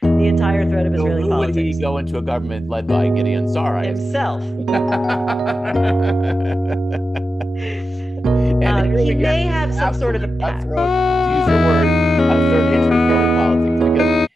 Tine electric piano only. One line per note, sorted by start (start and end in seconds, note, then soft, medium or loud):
0.03 2.86 E2 medium
0.03 2.86 E3 medium
0.03 2.85 B3 medium
0.03 2.86 E4 medium
0.03 2.86 G#4 medium
0.03 2.86 D#5 medium
2.89 5.72 G#2 medium
2.89 4.64 B3 medium
2.89 4.65 F#4 medium
2.89 4.65 G#4 medium
2.89 4.65 D#5 medium
4.68 5.75 B3 medium
4.68 5.73 F#4 soft
4.68 5.76 G#4 soft
4.68 4.76 C#5 soft
4.68 4.87 A#5 medium
4.75 5.38 D#5 medium
4.88 5.03 G#5 medium
5.04 5.37 F#5 medium
5.39 5.73 D#5 medium
5.74 8.21 F#2 medium
5.74 8.21 C#4 medium
5.74 8.21 F#4 medium
5.74 8.22 A#4 medium
5.74 8.22 F5 medium
8.24 11.07 B1 medium
8.24 11.07 B2 medium
8.24 11.07 B3 medium
8.24 11.07 F#4 medium
8.24 11.08 A#4 medium
8.24 11.08 D#5 medium
11.47 14.27 E2 medium
11.47 14.27 E3 medium
11.47 11.93 B3 medium
11.47 11.93 E4 medium
11.47 11.93 G#4 medium
11.47 11.93 D#5 medium
12.18 12.52 B3 medium
12.18 12.52 E4 medium
12.18 12.53 G#4 medium
12.18 12.53 D#5 medium
12.73 12.95 B3 medium
12.73 12.95 E4 medium
12.73 12.95 G#4 medium
12.73 12.95 D#5 medium
13.09 13.53 B3 medium
13.09 13.54 E4 medium
13.09 13.54 G#4 medium
13.09 13.54 D#5 medium
13.80 14.14 B3 medium
13.80 14.15 E4 medium
13.80 14.15 G#4 medium
13.80 14.15 C#5 medium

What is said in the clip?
the entire thread of Israeli so who politics. would he go into a government led by? Gideon Sa'ar. Himself. uh, he may have some sort of a cutthroat, to use your word, cutthroat nature of Israeli politics, because